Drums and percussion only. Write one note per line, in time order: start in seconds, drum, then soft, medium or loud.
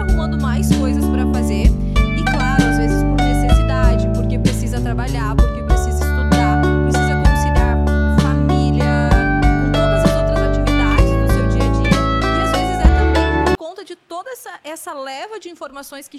0.09 kick medium
0.09 closed hi-hat medium
0.40 closed hi-hat soft
0.71 snare medium
0.71 closed hi-hat medium
1.02 closed hi-hat soft
1.34 closed hi-hat soft
1.65 kick medium
1.65 closed hi-hat medium
1.96 kick medium
1.96 closed hi-hat medium
2.27 closed hi-hat medium
2.59 snare medium
2.59 closed hi-hat medium
2.90 closed hi-hat soft
3.21 closed hi-hat soft
3.52 kick medium
3.52 closed hi-hat medium
3.83 kick medium
3.83 closed hi-hat soft
4.14 closed hi-hat soft
4.45 snare medium
4.45 closed hi-hat medium
4.77 closed hi-hat soft
5.07 closed hi-hat medium
5.38 kick medium
5.38 closed hi-hat medium
5.69 kick medium
5.69 closed hi-hat soft
6.01 closed hi-hat soft
6.32 snare medium
6.32 closed hi-hat medium
6.63 closed hi-hat soft
6.94 closed hi-hat medium
7.25 kick medium
7.25 closed hi-hat medium
7.56 kick medium
7.56 closed hi-hat soft
7.87 closed hi-hat medium
8.18 snare medium
8.18 closed hi-hat medium
8.49 closed hi-hat soft
8.81 closed hi-hat medium
9.11 kick medium
9.11 closed hi-hat medium
9.43 kick medium
9.43 closed hi-hat soft
9.74 closed hi-hat soft
10.05 snare medium
10.05 closed hi-hat medium
10.36 closed hi-hat soft
10.67 closed hi-hat medium
10.98 kick medium
10.98 closed hi-hat medium
11.29 kick medium
11.29 closed hi-hat soft
11.61 closed hi-hat medium
11.91 snare medium
11.91 closed hi-hat medium
12.23 closed hi-hat medium
12.54 closed hi-hat medium
12.85 kick medium
12.85 crash medium
13.15 closed hi-hat medium
13.47 closed hi-hat medium